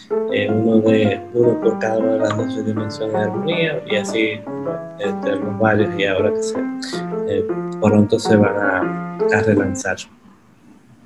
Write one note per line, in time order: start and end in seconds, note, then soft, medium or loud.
0.10 0.26 A3 medium
0.10 0.26 A4 medium
0.29 0.45 C4 medium
0.29 0.45 C5 medium
0.48 0.80 F4 medium
0.48 0.80 F5 medium
0.86 1.02 C4 medium
0.86 1.02 C5 medium
1.05 1.36 F4 soft
1.05 1.36 F5 medium
1.43 1.59 D#3 medium
1.43 1.59 D#4 medium
1.62 1.93 G3 medium
1.62 1.93 G4 medium
2.00 2.16 C4 medium
2.00 2.16 C5 medium
2.19 2.35 D#4 medium
2.19 2.35 D#5 medium
2.38 2.69 C4 medium
2.38 2.70 C5 medium
2.76 3.07 D3 medium
2.76 3.08 D4 medium
3.14 3.30 F#3 medium
3.14 3.30 F#4 medium
3.33 3.49 G3 medium
3.33 3.49 G4 medium
3.52 3.83 D4 medium
3.52 3.83 D5 medium
3.90 4.05 G3 medium
3.90 4.05 G4 medium
4.08 4.40 D4 medium
4.08 4.40 D5 medium
4.47 4.62 C#3 medium
4.47 4.62 C#4 medium
4.65 4.97 E3 medium
4.65 4.97 E4 medium
5.03 5.19 G3 medium
5.03 5.19 G4 medium
5.23 5.38 C#4 medium
5.23 5.38 C#5 medium
5.41 5.73 G3 medium
5.41 5.73 G4 medium
5.79 5.95 F3 medium
5.79 5.95 F4 medium
6.17 6.48 A3 medium
6.17 6.48 A4 medium
6.55 6.86 C4 medium
6.55 6.86 C5 medium
6.93 7.08 F3 medium
6.93 7.08 F4 medium
7.11 7.43 A3 medium
7.11 7.43 A4 medium
7.49 7.80 F3 medium
7.49 7.81 F4 medium
7.87 8.18 A#3 medium
7.87 8.18 A#4 medium
8.25 8.40 F#3 medium
8.25 8.41 F#4 medium
8.44 8.60 A#3 medium
8.44 8.60 A#4 medium
8.63 8.78 C#4 medium
8.63 8.78 C#5 medium
8.82 9.13 F3 medium
8.82 9.13 F4 medium
9.19 9.50 A3 medium
9.19 9.51 A4 medium
9.57 9.81 C4 medium
9.57 9.81 C5 medium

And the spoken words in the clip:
eh, uno, de, uno por cada una de las 12 dimensiones de armonía y así eh, tenemos varios y ahora que se, eh, pronto se van a, a relanzar.